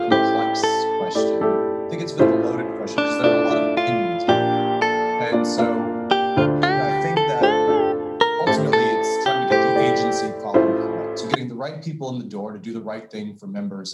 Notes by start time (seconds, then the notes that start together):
Already playing: D2 D3 A3 D4 F4 G4 C5
0.11 A1 A2 A3 E4 G4 C5
0.64 A4
1.15 A3 E4 G4 D5
1.41 A3 E4 G4 A4
2.19 A1 A2 A3 E4 F4 C5
2.98 D4
3.24 A3 D4 E4 F4 D5
3.50 A3 F4 D5 E5
3.77 F4
4.28 A#1 A#2 A#3 D4 F4 G4 D5
4.82 A4
5.32 A#3 D4 F4 D5
5.58 A#3 D4 F4 F5
6.11 G4
6.37 D2 D3 A3 D4 F4 C5
6.63 G4
7.17 A4
7.41 A3 D4 F4 A4 C5
7.67 A3 D4 F4 A4
8.21 A#4
8.47 A1 A2 A3 E4 G4 A4 C5
8.73 A4
9.26 G4
9.50 A3 E4 G4 C5
9.75 A3 E4 G4 D5
10.54 A1 A2 A3 E4 F4 C5